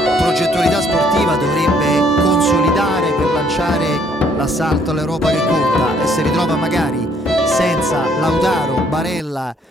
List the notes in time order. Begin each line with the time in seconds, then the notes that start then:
Already playing: D2 A2
0.00 F#4
0.06 F#5
0.25 E5
0.51 F#4 F#5
0.64 D2 A2 E4 E5, frame drum
0.89 D4 D5
1.16 B3 B4, frame drum
1.42 C4 C5
1.66 D4 D5, frame drum
2.18 D4, frame drum
2.44 C4 C5
2.67 B3 B4, frame drum
2.72 B4
2.81 A3 A4
2.85 A4
2.94 C4 C5
3.19 B3 B4, frame drum
3.23 B4
3.34 A3 A4
3.57 C4 C5
3.69 D5, frame drum
3.73 D4
4.21 frame drum
4.72 D2 A2, frame drum
5.22 E4 E5, frame drum
5.35 D4 D5
5.47 C4 C5, frame drum
5.71 B3 B4
5.75 frame drum
5.87 A3 A4
5.98 C4 C5
6.24 B3 B4, frame drum
6.49 A3, frame drum
6.54 A4
6.76 frame drum
7.25 E4 E5, frame drum
7.38 D5
7.51 C4 C5, frame drum
7.77 B3 B4, frame drum
7.90 A3 A4
8.02 C5, frame drum
8.26 B3 B4, frame drum
8.51 A3 A4, frame drum
8.77 D2 A2, frame drum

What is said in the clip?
progettualità sportiva dovrebbe consolidare per lanciare l'assalto all'Europa che conta e si ritrova magari senza Lautaro, Barella,